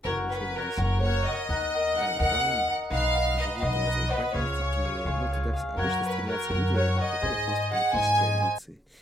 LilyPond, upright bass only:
\new Staff \with { instrumentName = "Upright bass" } { \clef bass \time 6/8 \key fis \major \tempo 4. = 84 fis,,4. fis,,4. | dis,4. dis,4. | b,,4. b,,4. | cis,4. cis,4. |
fis,4. fis,4. | gis,4. gis,4. | }